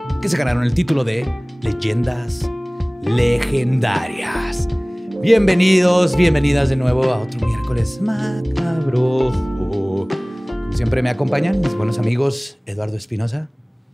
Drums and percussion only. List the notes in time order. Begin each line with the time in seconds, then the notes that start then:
0.10 kick, closed hi-hat
0.35 snare, closed hi-hat
0.48 kick, closed hi-hat
0.72 kick, closed hi-hat
0.88 snare, clap, closed hi-hat
1.14 closed hi-hat
1.24 kick, closed hi-hat
1.49 closed hi-hat
1.62 kick, closed hi-hat
1.90 closed hi-hat
2.03 kick, closed hi-hat
2.28 kick, closed hi-hat
2.40 kick, closed hi-hat
2.65 closed hi-hat
2.80 kick, closed hi-hat
3.03 snare, closed hi-hat
3.18 kick, closed hi-hat
3.57 closed hi-hat
3.81 closed hi-hat
3.95 finger snap, snare, clap, closed hi-hat
4.22 closed hi-hat
4.31 closed hi-hat
4.56 kick, closed hi-hat
4.69 kick, closed hi-hat
4.97 closed hi-hat
5.11 closed hi-hat
5.37 closed hi-hat
5.48 finger snap, snare, clap, closed hi-hat
5.73 closed hi-hat
5.88 closed hi-hat
6.11 closed hi-hat
6.26 kick, closed hi-hat
6.53 snare
6.64 kick, closed hi-hat
6.88 kick, closed hi-hat
7.03 finger snap, snare, clap, closed hi-hat
7.29 closed hi-hat
7.39 kick, closed hi-hat
7.64 closed hi-hat
7.78 kick, closed hi-hat
8.06 closed hi-hat
8.19 closed hi-hat
8.45 closed hi-hat
8.56 finger snap, snare, clap, closed hi-hat
8.81 closed hi-hat
8.96 closed hi-hat
9.19 closed hi-hat
9.33 kick, closed hi-hat
9.73 closed hi-hat
9.97 closed hi-hat
10.10 finger snap, snare, clap, closed hi-hat
10.37 closed hi-hat
10.47 closed hi-hat
10.72 kick, closed hi-hat
10.86 kick, closed hi-hat
11.14 closed hi-hat
11.27 closed hi-hat
11.53 closed hi-hat
11.63 finger snap, snare, clap, closed hi-hat
11.89 closed hi-hat
12.03 closed hi-hat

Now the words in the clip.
que se ganaron el título de Leyendas Legendarias. Bienvenidos, bienvenidas de nuevo a otro miércoles macabroso. Como siempre me acompañan mis buenos amigos Eduardo Espinosa.